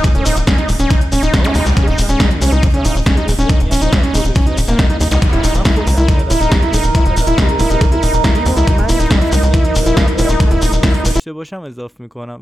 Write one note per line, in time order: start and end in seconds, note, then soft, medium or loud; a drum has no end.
0.04 kick loud
0.04 closed hi-hat medium
0.04 shekere soft
0.15 0.22 D#1 medium
0.15 0.25 C#4 loud
0.15 closed hi-hat medium
0.26 0.32 D#1 loud
0.26 0.36 D#4 medium
0.26 open hi-hat loud
0.26 shekere loud
0.36 0.43 D#1 medium
0.36 closed hi-hat medium
0.36 shekere medium
0.47 0.58 C#4 loud
0.47 kick loud
0.47 snare loud
0.47 closed hi-hat medium
0.47 shekere soft
0.58 0.68 D#4 medium
0.58 closed hi-hat medium
0.68 0.75 D#1 loud
0.68 open hi-hat loud
0.68 shekere loud
0.79 0.86 D#1 medium
0.79 0.90 C#4 loud
0.79 closed hi-hat medium
0.79 shekere medium
0.90 1.01 D#4 medium
0.90 kick loud
0.90 closed hi-hat medium
0.90 shekere soft
1.01 closed hi-hat medium
1.12 1.19 D#1 medium
1.12 1.22 C#4 loud
1.12 open hi-hat loud
1.12 shekere medium
1.23 1.29 D#1 medium
1.23 1.33 D#4 medium
1.23 closed hi-hat medium
1.23 shekere medium
1.34 kick loud
1.34 snare loud
1.34 closed hi-hat medium
1.34 shekere soft
1.44 1.55 C#4 loud
1.44 closed hi-hat medium
1.44 zap medium
1.54 1.62 D#2 medium
1.54 1.65 D#4 medium
1.54 open hi-hat loud
1.54 shekere medium
1.66 1.73 C#2 medium
1.66 closed hi-hat medium
1.66 shekere medium
1.77 1.87 C#4 loud
1.77 kick loud
1.77 closed hi-hat medium
1.77 shekere soft
1.88 1.94 D#1 medium
1.88 1.98 D#4 medium
1.88 closed hi-hat medium
1.98 2.05 D#1 medium
1.98 open hi-hat loud
1.98 shekere loud
2.09 2.16 D#1 medium
2.09 2.19 C#4 loud
2.09 closed hi-hat medium
2.09 shekere medium
2.20 2.30 D#4 medium
2.20 kick loud
2.20 snare loud
2.20 closed hi-hat medium
2.20 shekere soft
2.31 closed hi-hat soft
2.42 2.48 C#2 medium
2.42 2.52 C#4 loud
2.42 open hi-hat loud
2.42 shekere medium
2.52 2.59 C#2 medium
2.52 2.63 D#4 medium
2.52 closed hi-hat medium
2.52 shekere medium
2.63 kick loud
2.63 closed hi-hat medium
2.63 shekere soft
2.74 2.84 C#4 loud
2.74 closed hi-hat medium
2.85 2.91 D#1 medium
2.85 2.95 D#4 medium
2.85 open hi-hat loud
2.85 shekere medium
2.95 3.02 D#1 medium
2.95 closed hi-hat medium
2.95 shekere soft
3.06 3.17 C#4 loud
3.06 kick loud
3.06 snare loud
3.06 closed hi-hat medium
3.06 shekere soft
3.17 3.27 D#4 medium
3.17 closed hi-hat medium
3.28 3.34 D#1 medium
3.28 open hi-hat loud
3.28 shekere loud
3.39 3.45 D#1 medium
3.39 3.49 C#4 medium
3.39 closed hi-hat soft
3.39 shekere medium
3.49 3.60 D#4 medium
3.49 kick loud
3.49 closed hi-hat medium
3.49 shekere soft
3.60 3.67 D#1 medium
3.60 closed hi-hat medium
3.71 3.78 D#1 loud
3.71 3.81 C#4 loud
3.71 open hi-hat loud
3.71 shekere loud
3.82 3.88 D#1 medium
3.82 3.92 D#4 medium
3.82 closed hi-hat soft
3.82 shekere medium
3.93 kick loud
3.93 snare loud
3.93 closed hi-hat medium
3.93 shekere soft
4.03 4.14 C#4 loud
4.03 closed hi-hat medium
4.14 4.21 D#1 loud
4.14 4.24 D#4 medium
4.14 open hi-hat loud
4.14 shekere medium
4.25 4.32 D#1 medium
4.25 closed hi-hat medium
4.25 shekere medium
4.35 4.46 C#4 loud
4.35 kick loud
4.35 closed hi-hat medium
4.35 shekere soft
4.47 4.57 D#4 medium
4.47 closed hi-hat soft
4.57 4.64 D#1 medium
4.57 open hi-hat loud
4.57 shekere medium
4.68 4.75 D#1 medium
4.68 4.78 A#3 medium
4.68 closed hi-hat soft
4.68 shekere soft
4.79 4.86 D#4 medium
4.79 kick loud
4.79 snare loud
4.79 closed hi-hat medium
4.79 shekere soft
4.90 4.97 D#4 medium
4.90 closed hi-hat medium
5.00 5.07 D#2 loud
5.00 5.08 D#4 medium
5.00 open hi-hat loud
5.00 shekere medium
5.11 5.18 C#2 medium
5.11 5.19 D#4 medium
5.11 closed hi-hat soft
5.11 zap medium
5.11 shekere medium
5.22 11.20 D#4 medium
5.22 11.20 A#4 medium
5.22 kick loud
5.22 closed hi-hat medium
5.22 shekere soft
5.33 5.40 D#1 medium
5.33 5.43 E4 loud
5.33 closed hi-hat medium
5.44 5.50 D#1 medium
5.44 5.54 D#4 medium
5.44 open hi-hat loud
5.44 shekere medium
5.55 5.61 D#1 medium
5.55 closed hi-hat medium
5.55 shekere medium
5.65 5.76 E4 loud
5.65 kick loud
5.65 snare loud
5.65 closed hi-hat medium
5.65 shekere soft
5.76 5.86 D#4 medium
5.76 closed hi-hat soft
5.87 5.93 C#2 medium
5.87 open hi-hat loud
5.87 shekere medium
5.98 6.04 C#2 medium
5.98 6.08 E4 loud
5.98 closed hi-hat soft
5.98 shekere soft
6.08 6.19 D#4 medium
6.08 kick loud
6.08 closed hi-hat medium
6.08 shekere soft
6.19 closed hi-hat soft
6.30 6.37 D#1 loud
6.30 6.40 E4 loud
6.30 open hi-hat loud
6.30 shekere medium
6.41 6.47 D#1 medium
6.41 6.51 D#4 medium
6.41 closed hi-hat soft
6.41 shekere soft
6.52 kick loud
6.52 snare loud
6.52 closed hi-hat medium
6.62 6.73 E4 loud
6.62 closed hi-hat medium
6.73 6.80 D#1 loud
6.73 6.83 D#4 medium
6.73 open hi-hat loud
6.73 shekere medium
6.83 6.91 D#1 medium
6.83 closed hi-hat medium
6.83 shekere medium
6.95 7.05 E4 loud
6.95 kick loud
6.95 closed hi-hat medium
6.95 shekere soft
7.06 7.12 D#1 medium
7.06 7.16 D#4 medium
7.06 closed hi-hat medium
7.16 7.23 D#1 loud
7.16 open hi-hat loud
7.16 shekere medium
7.26 7.34 D#1 medium
7.26 7.37 E4 loud
7.26 closed hi-hat medium
7.26 shekere medium
7.38 7.48 D#4 medium
7.38 kick loud
7.38 snare loud
7.38 closed hi-hat medium
7.38 shekere soft
7.49 closed hi-hat medium
7.59 7.66 D#1 medium
7.59 7.70 E4 loud
7.59 open hi-hat loud
7.59 shekere medium
7.70 7.77 D#1 medium
7.70 7.81 D#4 medium
7.70 closed hi-hat medium
7.70 shekere soft
7.81 kick loud
7.81 closed hi-hat medium
7.81 shekere soft
7.92 8.02 E4 loud
7.92 closed hi-hat medium
8.03 8.09 D#1 medium
8.03 8.13 D#4 medium
8.03 open hi-hat loud
8.03 shekere medium
8.13 8.20 D#1 medium
8.13 closed hi-hat medium
8.13 shekere soft
8.24 8.35 E4 loud
8.24 kick loud
8.24 snare loud
8.24 closed hi-hat medium
8.24 shekere soft
8.35 8.45 D#4 medium
8.35 closed hi-hat medium
8.46 8.52 D#2 medium
8.46 open hi-hat loud
8.46 shekere medium
8.57 8.63 C#2 medium
8.57 8.67 E4 loud
8.57 closed hi-hat soft
8.57 shekere medium
8.67 8.78 D#4 medium
8.67 kick loud
8.67 closed hi-hat medium
8.67 shekere soft
8.78 8.85 D#1 medium
8.78 closed hi-hat medium
8.89 8.96 D#1 loud
8.89 8.99 E4 loud
8.89 open hi-hat loud
8.89 shekere medium
9.00 9.06 D#1 medium
9.00 9.10 D#4 medium
9.00 closed hi-hat medium
9.00 shekere medium
9.11 kick loud
9.11 snare loud
9.11 closed hi-hat medium
9.11 shekere soft
9.21 9.32 E4 loud
9.21 closed hi-hat medium
9.32 9.39 C#2 medium
9.32 9.42 D#4 medium
9.32 open hi-hat loud
9.32 shekere medium
9.43 9.50 C#2 medium
9.43 closed hi-hat medium
9.43 shekere soft
9.54 9.64 E4 loud
9.54 kick loud
9.54 closed hi-hat medium
9.54 shekere soft
9.65 9.75 D#4 medium
9.65 closed hi-hat medium
9.75 9.82 D#1 medium
9.75 open hi-hat loud
9.75 shekere loud
9.86 9.93 D#1 medium
9.86 9.96 E4 loud
9.86 closed hi-hat medium
9.86 shekere soft
9.97 10.07 D#4 medium
9.97 kick loud
9.97 snare loud
9.97 closed hi-hat medium
9.97 shekere soft
10.08 closed hi-hat medium
10.18 10.25 D#1 loud
10.18 10.29 E4 loud
10.18 open hi-hat loud
10.18 shekere medium
10.29 10.36 D#1 medium
10.29 10.40 D#4 medium
10.29 closed hi-hat medium
10.29 shekere soft
10.40 kick loud
10.40 closed hi-hat medium
10.40 shekere soft
10.51 10.58 D#1 medium
10.51 10.61 E4 loud
10.51 closed hi-hat medium
10.61 10.68 D#1 medium
10.61 10.72 D#4 medium
10.61 open hi-hat loud
10.61 shekere medium
10.72 10.79 D#1 medium
10.72 closed hi-hat medium
10.72 shekere medium
10.83 10.94 E4 medium
10.83 kick loud
10.83 snare loud
10.83 closed hi-hat medium
10.83 shekere soft
10.94 11.04 D#4 medium
10.94 closed hi-hat medium
11.05 11.11 D#1 medium
11.05 open hi-hat loud
11.05 shekere medium
11.15 11.20 D#1 medium
11.15 11.20 E4 loud
11.15 closed hi-hat medium
11.15 shekere soft